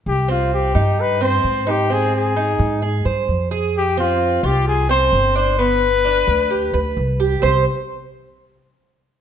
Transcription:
X:1
M:4/4
L:1/8
Q:1/4=130
K:Cm
V:1 name="Trumpet"
G F G2 =B c2 G | A A4 z3 | G F2 G A c2 c | =B6 z2 |
c z6 z |]
V:2 name="Cuban tres"
z C2 E2 C2 E | C2 E2 A c2 A- | A C2 F2 C2 D | =B,2 D2 G =B2 G |
[CGc] z6 z |]
V:3 name="Upright bass" clef=bass
C,,3 G,,3 A,,2- | A,,3 A,,2 G,, F,,2- | F,,3 C,,3 G,,,2- | G,,,3 D,,2 D,, C,,2 |
C,, z6 z |]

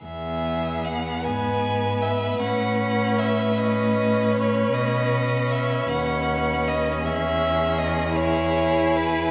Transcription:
X:1
M:6/8
L:1/8
Q:3/8=51
K:E
V:1 name="Violin"
e2 f g2 e | f2 e d2 c | d2 e f2 d | e2 d c2 B |]
V:2 name="Violin"
G3 B3- | B6- | B6 | G3 G3 |]
V:3 name="Viola"
B,6 | C3 C3- | C6- | C3 E3 |]
V:4 name="Cello" clef=bass
E,,3 G,,3 | A,,6 | B,,3 D,,3 | E,,6 |]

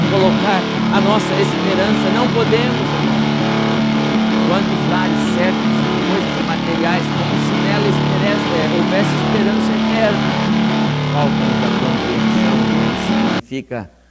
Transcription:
X:1
M:4/4
L:1/8
Q:1/4=161
K:Clyd
V:1 name="Distorted electric guitar" clef=bass
[D,,A,,D,] [A,,D,] [D,,A,,D,]2 [D,,A,,D,] [A,,D,] [D,,A,,D,] [A,,D,] | [D,,A,,D,] [A,,D,] [D,,A,,D,]2 [D,,A,,D,] [A,,D,] [D,,A,,D,] [A,,D,] | [D,,A,,D,] [A,,D,] [D,,A,,D,]2 [D,,A,,D,] [A,,D,] [D,,A,,D,] [A,,D,] | [D,,A,,D,] [A,,D,] [D,,A,,D,]2 [D,,A,,D,] [A,,D,] [D,,A,,D,] [A,,D,] |
[D,,A,,D,] [A,,D,] [D,,A,,D,]2 [D,,A,,D,] [A,,D,] [D,,A,,D,] [A,,D,] | [D,,A,,D,] [A,,D,] [D,,A,,D,]2 [D,,A,,D,] [A,,D,] [D,,A,,D,] [A,,D,] | [D,,A,,D,] [A,,D,] [D,,A,,D,]2 [D,,A,,D,] [A,,D,] [D,,A,,D,] [A,,D,] | [D,,A,,D,] [A,,D,] [D,,A,,D,]2 [D,,A,,D,] [A,,D,] [D,,A,,D,] [A,,D,] |
[D,,A,,D,] [D,,A,,D,] [D,,A,,D,] [D,,A,,D,] [D,,A,,D,] [D,,A,,D,] [D,,A,,D,] [D,,A,,D,] |]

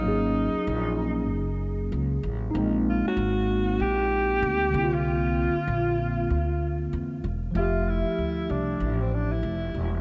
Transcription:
X:1
M:4/4
L:1/16
Q:"Swing 16ths" 1/4=96
K:Cmix
V:1 name="Alto saxophone"
_E8- E2 z6 | z2 F _G4- G =G6- G F- | F12 z4 | F2 E4 D3 C D E4 z |]
V:2 name="Tine electric piano"
[_G,B,_D_A]16 | [_A,B,C_E]12- [A,B,CE]2 [D,B,C=EF]2- | [D,B,CEF]12- [D,B,CEF]2 z2 | [F,A,Ge]16 |]
V:3 name="Upright bass" clef=bass
_A,,,3 z B,,,4 _G,,,4 _D,,2 =A,,,2 | B,,,3 z _A,,,4 B,,,4 D,,2 C,,2- | C,,3 z B,,,4 D,,4 E,,2 E,,,2 | F,,,3 z D,,2 C,,2 A,,,4 F,,,2 E,,,2 |]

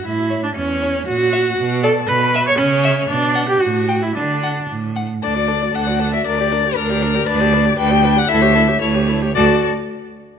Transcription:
X:1
M:2/4
L:1/16
Q:1/4=117
K:D
V:1 name="Violin"
e3 d c4 | f6 a2 | b3 c' c4 | d3 g f3 e |
d4 z4 | d4 f3 e | d4 _B4 | d4 g3 f |
e4 c4 | d2 z6 |]
V:2 name="Violin"
z2 c z3 c z | z2 e z3 d z | z2 e z3 e z | z2 f z3 g z |
z2 f z3 f z | A d A d A d A d | _B d B d B d B d | B d B d B d B d |
A c A c A c A c | A2 z6 |]
V:3 name="Viola"
E3 D C4 | F6 A2 | B3 c C4 | D3 G F3 E |
D4 z4 | D F D F D F D F | D G D G D G D G | D G D G D G D G |
E G E G E G E G | F2 z6 |]
V:4 name="Cello" clef=bass
A,,4 E,,4 | ^A,,4 B,,4 | B,,4 C,4 | B,,4 A,,4 |
D,4 A,,4 | D,,4 D,,4 | D,,4 D,,4 | D,,4 D,,4 |
D,,4 D,,4 | D,,2 z6 |]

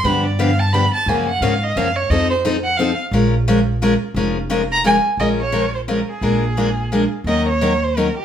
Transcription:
X:1
M:3/4
L:1/16
Q:"Swing" 1/4=175
K:Bbm
V:1 name="Violin"
=b2 =d2 f2 =a2 b2 a2 | a2 g2 f2 e2 f2 d2 | e2 c2 z2 g2 f2 z2 | z12 |
z6 b2 a2 z2 | e2 d4 c2 B2 A2- | A8- A2 z2 | e2 d4 c2 B2 =G2 |]
V:2 name="Steel-string acoustic guitar"
[=D,F,=B,=D=G]2 z2 [D,F,B,DG] z3 [D,F,B,DG] z3 | [D,F,B,DG]2 z2 [D,F,B,DG] z3 [D,F,B,DG] z3 | [F,CE=A]2 z2 [F,CEA] z3 [F,CEA] z3 | [F,A,DFB]2 z2 [F,A,DFB] z3 [F,A,DFB] z3 |
[F,A,DFB]2 z2 [F,A,DFB] z3 [F,A,DFB] z3 | [F,A,DFB]2 z2 [F,A,DFB] z3 [F,A,DFB] z3 | [F,A,=DFB]2 z2 [F,A,DFB] z3 [F,A,DFB] z3 | [E,G,DEB]2 z2 [E,G,DEB] z3 [E,G,DEB] z3 |]
V:3 name="Upright bass" clef=bass
=G,,12 | G,,4 A,,4 G,,4 | F,,12 | B,,,12 |
F,,,12 | B,,,12 | B,,,12 | E,,12 |]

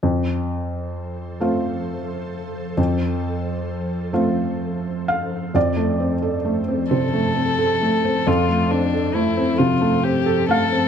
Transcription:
X:1
M:6/8
L:1/16
Q:3/8=44
K:Flyd
V:1 name="Ambient pad"
[F,Ac]12- | [F,Ac]12 | [F,Ac]12- | [F,Ac]12 |]
V:2 name="Violin"
z12 | z12 | z6 A6 | F2 D2 E2 F2 G2 A2 |]
V:3 name="Felt piano"
z12 | z8 z2 f2 | d6 c6 | A8 z2 f2 |]
V:4 name="Felt piano"
F,,6 [A,CF]6 | F,,6 [A,CF]6 | F,, A, C A A, C C, A, C A A, C | F,, A, C A A, C C, A, C A A, C |]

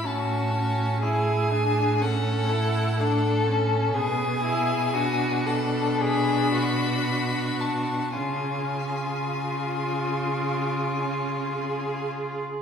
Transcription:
X:1
M:4/4
L:1/8
Q:1/4=57
K:F#m
V:1 name="Violin"
a2 g2 f3 z | [K:C#phr] g3 f b3 a | g6- g z |]
V:2 name="Violin"
F2 G2 A2 A2 | [K:C#phr] G2 F A G F3 | ^E8 |]
V:3 name="Viola"
C C E D C E D C | [K:C#phr] B, E D6 | C2 ^E3 C G2 |]
V:4 name="Cello" clef=bass
A,,8 | [K:C#phr] B,,8 | C,8 |]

